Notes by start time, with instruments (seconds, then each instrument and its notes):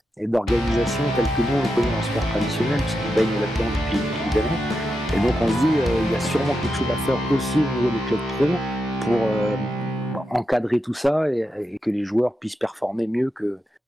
0.47 picked electric bass C2, distorted electric guitar C3 G3 C4, kick, open hi-hat
0.67 picked electric bass C2, distorted electric guitar C3 G3 C4, lead electric guitar E4, kick
0.72 lead electric guitar E5
0.86 picked electric bass C2, distorted electric guitar C3 G3 C4, snare, open hi-hat
1.06 picked electric bass C2, distorted electric guitar C3 G3 C4, lead electric guitar G4 G5
1.25 picked electric bass C2, distorted electric guitar C3 G3 C4, kick, open hi-hat
1.45 picked electric bass C2, distorted electric guitar C3 G3 C4, lead electric guitar F4 F5
1.64 picked electric bass C2, distorted electric guitar C3 G3 C4, lead electric guitar E4 E5, snare, open hi-hat
1.83 picked electric bass A1, distorted electric guitar A2 E3 A3, lead electric guitar C4 C5, kick
2.02 picked electric bass A1, distorted electric guitar A2 E3 A3, lead electric guitar C4 C5, open hi-hat
2.21 picked electric bass A1, distorted electric guitar A2 E3 A3, lead electric guitar E4 E5, kick
2.40 picked electric bass A1, distorted electric guitar A2 E3 A3, lead electric guitar D4 D5, snare, open hi-hat
2.59 picked electric bass A1, distorted electric guitar A2 E3 A3, lead electric guitar C4 C5
2.78 picked electric bass A1, distorted electric guitar A2 E3 A3, kick, open hi-hat
2.98 picked electric bass A1, distorted electric guitar A2 E3 A3
3.17 picked electric bass C2, distorted electric guitar A2 E3 A3, snare, open hi-hat
3.37 distorted electric guitar A2 E3 A3
3.56 picked electric bass D2, distorted electric guitar D3 A3 D4, kick, open hi-hat
3.75 picked electric bass D2, distorted electric guitar D3 A3 D4, lead electric guitar D4 D5, kick
3.93 picked electric bass D2, distorted electric guitar D3 A3 D4, snare, open hi-hat
4.13 picked electric bass D2, distorted electric guitar D3 A3 D4, lead electric guitar G4 G5
4.32 picked electric bass D2, distorted electric guitar D3 A3 D4, kick, open hi-hat
4.51 picked electric bass D2, distorted electric guitar D3 A3 D4, lead electric guitar F#4 F#5
4.70 picked electric bass D2, distorted electric guitar D3 A3 D4, lead electric guitar E4 E5, snare, open hi-hat
4.90 distorted electric guitar D3 A3 D4, lead electric guitar D4 D5
5.09 picked electric bass F1, distorted electric guitar F2 C3 F3, lead electric guitar F4 F5, kick, open hi-hat
5.28 picked electric bass F1, distorted electric guitar F2 C3 F3, lead electric guitar A4 A5, kick
5.47 picked electric bass F1, distorted electric guitar F2 C3 F3, lead electric guitar B4 B5, snare, open hi-hat
5.67 picked electric bass F1, distorted electric guitar F2 C3 F3, lead electric guitar C5 C6
5.86 picked electric bass F1, distorted electric guitar F2 C3 F3, kick, open hi-hat
6.05 picked electric bass F1, distorted electric guitar F2 C3 F3
6.24 picked electric bass F1, distorted electric guitar F2 C3 F3, snare, open hi-hat
6.44 distorted electric guitar F2 C3 F3, snare
6.62 picked electric bass C2, distorted electric guitar C3 G3 C4, lead electric guitar C6, snare, floor tom